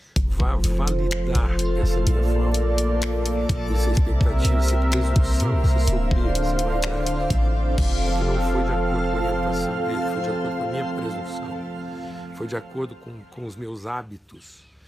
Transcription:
0.16 0.39 F1 loud
0.16 2.05 F3 medium
0.16 2.05 A3 medium
0.16 2.05 F4 medium
0.16 3.93 F4 medium
0.16 3.93 A4 medium
0.16 2.05 C5 medium
0.16 kick loud
0.16 closed hi-hat medium
0.40 0.63 F1 loud
0.40 kick medium
0.64 1.32 F1 loud
0.64 closed hi-hat medium
0.88 closed hi-hat medium
1.11 finger snap loud
1.11 closed hi-hat medium
1.35 1.81 F1 loud
1.35 kick loud
1.35 closed hi-hat medium
1.59 closed hi-hat medium
1.83 2.06 F1 loud
2.06 3.45 A#1 loud
2.06 3.95 A#3 medium
2.06 3.95 A4 medium
2.06 3.95 D5 medium
2.06 closed hi-hat medium
2.54 closed hi-hat medium
2.78 closed hi-hat medium
3.02 finger snap loud
3.02 closed hi-hat medium
3.26 closed hi-hat medium
3.49 3.95 A#1 loud
3.49 kick medium
3.49 closed hi-hat medium
3.97 4.20 C2 loud
3.97 5.86 C3 medium
3.97 5.86 A#3 medium
3.97 5.86 C4 medium
3.97 5.86 E4 medium
3.97 5.86 A#4 medium
3.97 5.86 C5 medium
3.97 5.86 E5 medium
3.97 kick loud
3.97 closed hi-hat medium
4.21 4.44 C2 loud
4.21 kick medium
4.44 5.13 C2 loud
4.44 closed hi-hat medium
4.68 closed hi-hat medium
4.92 finger snap loud
4.92 closed hi-hat medium
5.16 5.41 C2 loud
5.16 kick loud
5.16 closed hi-hat medium
5.40 5.53 C3 medium
5.40 closed hi-hat medium
5.52 5.63 C2 loud
5.64 5.87 C2 loud
5.87 6.10 D1 loud
5.87 7.76 D3 medium
5.87 7.76 C4 medium
5.87 7.76 D4 medium
5.87 7.76 F4 medium
5.87 7.76 C5 medium
5.87 7.76 D5 medium
5.87 7.76 F5 medium
5.87 closed hi-hat medium
6.11 7.26 D1 loud
6.11 kick medium
6.35 closed hi-hat medium
6.59 closed hi-hat medium
6.83 finger snap loud
6.83 closed hi-hat medium
7.07 closed hi-hat medium
7.30 7.76 A1 loud
7.30 kick medium
7.30 closed hi-hat medium
7.78 9.65 F1 loud
7.78 12.13 F3 medium
7.78 12.13 C4 medium
7.78 12.13 A4 medium
7.78 12.13 F5 medium
7.78 kick loud
7.78 crash medium

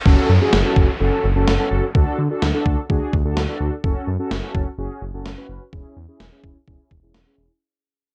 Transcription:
0.06 0.16 F#1 loud
0.06 0.31 C#4 medium
0.06 0.31 F#4 medium
0.06 0.31 A4 loud
0.06 kick loud
0.06 downlifter medium
0.30 0.39 F#2 loud
0.41 0.58 C#4 medium
0.41 0.58 F#4 medium
0.41 0.58 G#4 loud
0.53 0.63 F#1 loud
0.53 snare loud
0.65 0.91 C#4 medium
0.65 0.91 F#4 medium
0.65 0.91 A4 loud
0.77 0.86 F#1 loud
0.77 kick medium
1.00 1.10 F#1 loud
1.00 1.26 C#4 medium
1.00 1.26 F#4 medium
1.00 1.26 A4 loud
1.24 1.34 F#1 loud
1.36 1.46 F#1 loud
1.36 1.53 C#4 medium
1.36 1.53 F#4 medium
1.36 1.53 A4 loud
1.48 1.57 F#1 loud
1.48 snare loud
1.59 1.85 C#4 medium
1.59 1.85 F#4 medium
1.59 1.85 A4 loud
1.71 1.81 F#1 loud
1.95 2.05 D2 loud
1.95 2.21 D4 medium
1.95 2.21 F#4 medium
1.95 2.21 A4 loud
1.95 kick loud
2.19 2.28 D3 medium
2.30 2.48 D4 medium
2.30 2.47 F#4 medium
2.30 2.47 A4 loud
2.42 2.52 D2 loud
2.42 snare loud
2.54 2.80 D4 medium
2.54 2.80 F#4 medium
2.54 2.80 A4 loud
2.66 2.75 D2 loud
2.66 kick medium
2.89 2.99 D2 loud
2.89 3.15 D4 medium
2.89 3.15 F#4 medium
2.89 3.15 G#4 loud
2.89 kick medium
3.13 3.23 D2 loud
3.13 kick medium
3.25 3.34 D2 loud
3.25 3.42 D4 medium
3.25 3.42 F#4 medium
3.25 3.42 A4 loud
3.36 3.46 D2 loud
3.36 snare loud
3.48 3.74 D4 medium
3.48 3.74 F#4 medium
3.48 3.74 A4 medium
3.60 3.70 D2 loud
3.84 3.94 F#1 loud
3.84 4.09 C#4 medium
3.84 4.09 F#4 medium
3.84 4.10 A4 medium
3.84 kick loud
4.07 4.17 F#2 loud
4.19 4.36 C#4 medium
4.19 4.36 F#4 medium
4.19 4.36 A4 loud
4.31 4.41 F#1 loud
4.31 snare loud
4.43 4.69 C#4 medium
4.43 4.68 F#4 medium
4.43 4.68 A4 medium
4.55 4.64 F#1 loud
4.55 kick medium
4.78 4.88 F#1 medium
4.78 5.04 C#4 medium
4.78 5.04 F#4 medium
4.78 5.04 G#4 loud
5.02 5.11 F#1 medium
5.14 5.23 F#1 medium
5.14 5.31 C#4 medium
5.14 5.31 F#4 medium
5.14 5.31 A4 loud
5.25 5.35 F#1 loud
5.25 snare loud
5.37 5.63 C#4 medium
5.37 5.63 F#4 medium
5.37 5.63 B4 medium
5.49 5.59 F#1 medium
5.73 5.83 E1 medium
5.73 5.98 C#4 medium
5.73 5.98 E4 medium
5.73 5.98 G#4 loud
5.73 kick loud
5.96 6.06 E2 loud
6.08 6.25 C#4 medium
6.08 6.25 E4 medium
6.08 6.25 G#4 loud
6.20 6.30 E1 loud
6.20 snare medium
6.32 6.57 C#4 medium
6.32 6.57 E4 medium
6.32 6.57 G#4 loud
6.43 6.53 E1 medium
6.43 kick medium
6.67 6.77 E1 loud
6.67 6.93 C#4 medium
6.67 6.93 E4 medium
6.67 6.93 G#4 loud
6.67 kick medium
6.91 7.01 E1 medium
6.91 kick medium
7.03 7.12 E1 medium
7.03 7.20 C#4 medium
7.03 7.20 E4 medium
7.03 7.20 G#4 medium
7.14 7.24 E1 loud
7.14 snare loud
7.26 7.52 C#4 medium
7.26 7.52 E4 medium
7.26 7.52 G#4 medium
7.38 7.48 E1 loud

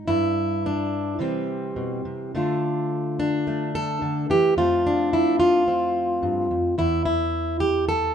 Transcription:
0.08 1.17 G2 medium
0.08 1.20 E4 loud
0.66 1.21 D4 medium
1.19 1.76 C3 medium
1.19 2.31 E3 soft
1.19 2.34 G3 soft
1.19 2.35 C4 medium
1.76 2.05 B2 medium
2.05 2.34 C3 medium
2.35 4.01 D3 medium
2.35 3.47 A3 soft
2.35 3.18 D4 soft
2.35 3.75 F4 soft
3.20 4.30 D4 medium
3.47 4.55 A3 soft
3.75 4.30 A4 loud
4.02 4.29 D3 medium
4.30 4.57 E3 medium
4.30 4.57 G4 medium
4.57 6.22 F2 medium
4.57 6.74 F3 medium
4.57 6.75 A3 soft
4.57 4.86 C4 soft
4.57 5.13 F4 medium
4.87 5.67 D4 medium
5.13 5.39 E4 medium
5.40 6.77 F4 medium
5.68 6.74 C4 soft
6.23 6.50 G2 medium
6.51 6.77 F2 medium
6.78 8.15 E2 medium
6.78 7.04 E4 loud
7.05 7.60 E4 medium
7.60 7.88 G4 loud
7.89 8.15 A4 loud

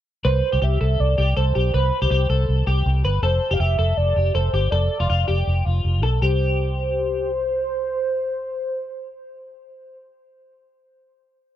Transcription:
0.25 0.40 C2 medium
0.25 0.51 B4 medium
0.25 0.65 C5 medium
0.52 0.61 C2 medium
0.52 0.61 G4 medium
0.62 0.77 C2 medium
0.62 0.80 G4 medium
0.62 1.01 E5 loud
0.81 0.96 C2 medium
0.81 1.16 A4 medium
1.00 1.15 C2 medium
1.00 1.39 D5 loud
1.18 1.33 C2 medium
1.18 1.36 G4 medium
1.37 1.52 C2 medium
1.37 1.55 A4 medium
1.37 1.74 C5 medium
1.55 1.71 B1 medium
1.55 1.74 G4 medium
1.74 1.89 C2 medium
1.74 2.00 B4 medium
1.74 2.83 C5 medium
2.02 2.10 C2 medium
2.02 2.10 G4 medium
2.11 2.26 C2 medium
2.11 2.29 G4 medium
2.30 2.45 C2 medium
2.30 2.65 A4 medium
2.49 2.64 C2 medium
2.67 2.82 C2 medium
2.67 3.02 G4 medium
2.86 3.01 C2 loud
3.04 3.20 G1 medium
3.04 3.23 B4 medium
3.22 3.38 F1 medium
3.22 3.49 A4 medium
3.22 3.55 C5 medium
3.51 3.59 F1 medium
3.51 3.59 G4 medium
3.51 3.62 F5 medium
3.60 3.75 F1 medium
3.60 3.78 G4 medium
3.60 3.99 E5 loud
3.79 3.94 F1 medium
3.79 4.16 A4 medium
3.97 4.13 F1 medium
3.97 4.36 D5 loud
4.16 4.32 F1 medium
4.16 4.35 G4 medium
4.34 4.50 F1 medium
4.34 4.53 A4 medium
4.34 4.70 C5 medium
4.53 4.69 G1 medium
4.53 4.72 G4 medium
4.71 4.87 F1 loud
4.71 4.99 A4 medium
4.71 5.80 D5 medium
5.00 5.08 F1 medium
5.00 5.08 F4 medium
5.10 5.25 F1 medium
5.10 5.27 F4 medium
5.28 5.44 F1 medium
5.28 5.65 G4 medium
5.47 5.62 F1 medium
5.65 5.81 F1 medium
5.65 6.01 F4 medium
5.85 6.03 F1 medium
6.03 6.18 B1 medium
6.03 6.22 A4 medium
6.22 10.08 C2 medium
6.22 7.30 G4 medium
6.22 9.98 C5 medium

